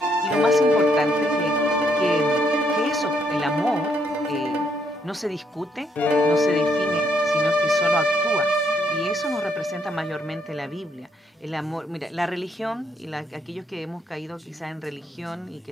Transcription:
0.00 0.31 G3 medium
0.00 0.30 F4 medium
0.00 0.28 A5 loud
0.00 0.35 A5 loud
0.27 2.90 D3 medium
0.27 0.34 F5 medium
0.32 0.39 D4 medium
0.32 4.94 D5 medium
0.40 0.46 D4 soft
0.47 0.54 D4 medium
0.55 0.61 D4 soft
0.62 0.70 D4 medium
0.71 2.45 A3 soft
0.71 0.78 D4 soft
0.79 0.86 D4 medium
0.87 0.92 D4 soft
0.94 0.99 D4 medium
1.00 1.07 D4 soft
1.08 1.15 D4 soft
1.15 2.91 D4 soft
1.15 1.21 D4 soft
1.23 1.31 D4 soft
1.32 1.38 D4 soft
1.39 1.46 D4 medium
1.47 1.55 D4 soft
1.56 1.63 D4 soft
1.56 3.38 F4 soft
1.66 1.70 D4 soft
1.71 1.79 D4 soft
1.81 1.87 D4 soft
1.88 1.95 D4 medium
1.97 2.04 D4 soft
2.02 2.11 D4 soft
2.02 3.88 A4 medium
2.12 2.19 D4 soft
2.20 2.28 D4 soft
2.30 2.35 D4 soft
2.36 2.44 D4 soft
2.45 2.52 D4 soft
2.53 2.60 D4 medium
2.61 2.68 D4 soft
2.70 2.77 D4 medium
2.78 2.85 D4 soft
2.86 2.93 D4 soft
2.94 3.02 D4 soft
3.03 3.12 D4 soft
3.13 3.20 D4 soft
3.21 3.29 D4 soft
3.30 3.38 D4 soft
3.39 3.47 D4 soft
3.48 3.57 D4 soft
3.58 3.66 D4 soft
3.67 3.75 D4 soft
3.76 3.83 D4 medium
3.84 3.93 D4 soft
3.94 4.03 D4 medium
4.05 4.13 D4 soft
4.14 4.23 D4 medium
4.25 4.33 D4 soft
4.35 4.43 D4 medium
4.45 4.53 D4 medium
4.54 4.63 D4 medium
5.96 12.59 D3 medium
5.96 6.08 F5 medium
6.01 11.67 A3 medium
6.06 10.82 D4 medium
6.06 10.66 D5 loud
6.06 10.64 D5 loud
6.11 10.66 D4 medium

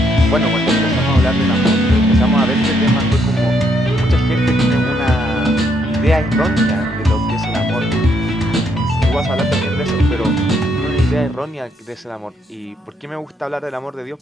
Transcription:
0.00 0.14 A1 medium
0.00 0.41 A2 loud
0.00 0.41 E3 medium
0.00 0.42 A3 loud
0.00 0.41 C#4 loud
0.00 0.40 E4 medium
0.00 0.40 E4 loud
0.00 0.44 E5 medium
0.17 0.58 A1 medium
0.17 kick loud
0.17 open hi-hat loud
0.42 0.64 A2 medium
0.42 0.65 E3 medium
0.42 0.66 A3 medium
0.42 0.66 C#4 medium
0.42 0.65 E4 medium
0.42 0.66 E4 medium
0.42 0.69 E5 medium
0.42 open hi-hat medium
0.65 0.88 A1 loud
0.65 1.14 A2 medium
0.65 1.14 E3 medium
0.65 1.15 A3 medium
0.65 1.15 C#4 medium
0.65 0.91 D#4 medium
0.65 1.16 E4 medium
0.65 snare loud
0.65 open hi-hat medium
0.70 0.93 D#5 loud
0.92 1.12 F1 medium
0.92 1.49 C#4 medium
0.92 1.50 C#5 medium
0.92 open hi-hat medium
1.14 1.36 F#1 loud
1.14 2.36 F#3 loud
1.14 2.37 A3 loud
1.14 2.37 C#4 loud
1.14 2.36 F#4 loud
1.14 kick loud
1.14 open hi-hat medium
1.40 1.62 F#1 medium
1.40 open hi-hat medium
1.53 1.87 B3 medium
1.53 1.91 B4 loud
1.53 snare soft
1.64 1.86 F#1 medium
1.64 snare loud
1.64 open hi-hat medium
1.89 2.10 F#1 medium
1.89 2.84 A3 medium
1.89 2.84 A4 medium
1.89 kick loud
1.89 open hi-hat medium
2.13 2.55 F#1 medium
2.13 kick loud
2.13 open hi-hat medium
2.37 2.60 F#3 medium
2.37 2.61 A3 medium
2.37 2.62 C#4 medium
2.37 2.61 F#4 medium
2.37 open hi-hat medium
2.61 2.83 F#1 medium
2.61 3.10 F#3 medium
2.61 3.10 A3 medium
2.61 3.11 C#4 medium
2.61 3.11 F#4 medium
2.61 snare medium
2.87 3.08 A1 medium
2.87 mid tom loud
3.00 floor tom medium
3.11 3.35 B1 medium
3.11 4.35 B2 medium
3.11 kick loud
3.11 floor tom medium
3.11 crash loud
3.36 3.60 B1 medium
3.36 3.84 D5 medium
3.61 3.84 B1 medium
3.61 4.58 D#4 medium
3.61 floor tom medium
3.85 4.09 B1 medium
3.85 5.07 F#3 medium
3.85 4.10 A4 medium
3.98 floor tom medium
4.09 4.34 B1 medium
4.09 4.83 B3 medium
4.09 4.35 A4 medium
4.09 kick loud
4.35 4.59 B1 medium
4.35 5.09 F#4 medium
4.35 4.60 B4 medium
4.47 floor tom medium
4.59 4.83 B1 medium
4.59 5.09 D#4 medium
4.59 5.56 B4 medium
4.59 snare medium
4.59 mid tom medium
4.71 floor tom medium
4.83 5.08 C#2 medium
4.83 5.09 B3 medium
5.07 5.32 D2 loud
5.07 5.82 D3 medium
5.07 kick loud
5.07 floor tom medium
5.33 5.57 D2 medium
5.45 mid tom medium
5.57 5.82 D2 medium
5.57 6.55 D4 medium
5.57 snare medium
5.57 floor tom medium
5.83 6.06 D2 medium
5.83 7.06 D3 medium
5.94 floor tom medium
6.07 6.31 A1 medium
6.07 6.80 A3 medium
6.07 kick loud
6.31 6.56 D2 medium
6.31 7.06 F#4 medium
6.31 mid tom medium
6.44 floor tom medium
6.56 6.81 D2 medium
6.56 7.06 D4 medium
6.56 snare medium
6.56 mid tom medium
6.69 floor tom medium
6.81 7.06 G#1 medium
6.81 7.06 A3 medium
7.05 7.29 A1 medium
7.05 7.30 B5 loud
7.05 kick loud
7.05 floor tom medium
7.30 7.55 A1 medium
7.30 7.42 A5 medium
7.44 7.55 F#5 medium
7.54 7.79 A1 medium
7.54 7.67 E5 medium
7.54 floor tom medium
7.70 7.80 B4 medium
7.81 8.03 A1 medium
7.81 7.93 A4 medium
7.91 8.05 F#4 medium
7.91 floor tom medium
8.04 8.28 A1 medium
8.04 8.28 E4 medium
8.04 kick loud
8.29 8.53 A1 medium
8.29 8.53 E4 loud
8.41 floor tom medium
8.53 8.77 A1 medium
8.53 snare medium
8.53 mid tom medium
8.65 floor tom medium
8.77 9.01 E1 medium
8.77 8.90 B5 medium
8.90 9.02 A5 medium
9.02 9.24 F#1 medium
9.02 9.13 E5 medium
9.02 kick loud
9.02 floor tom medium
9.13 9.25 F#5 medium
9.25 9.49 F#1 medium
9.25 9.38 E5 medium
9.39 9.51 D5 medium
9.39 mid tom medium
9.50 9.74 F#1 medium
9.50 9.62 A4 loud
9.50 snare medium
9.50 floor tom medium
9.63 9.73 B4 medium
9.73 9.99 F#1 loud
9.73 9.86 A4 medium
9.86 9.99 F#4 loud
9.86 floor tom medium
9.99 10.24 C#2 medium
9.99 10.11 D4 medium
9.99 kick loud
10.11 10.24 E4 medium
10.24 10.49 F#1 medium
10.24 10.48 D4 medium
10.24 mid tom medium
10.37 floor tom medium
10.49 10.73 F#1 medium
10.49 10.97 F#4 loud
10.49 snare medium
10.49 mid tom medium
10.61 floor tom medium
10.74 10.98 C#2 medium
10.98 11.21 B1 loud
10.98 kick loud
10.98 crash medium

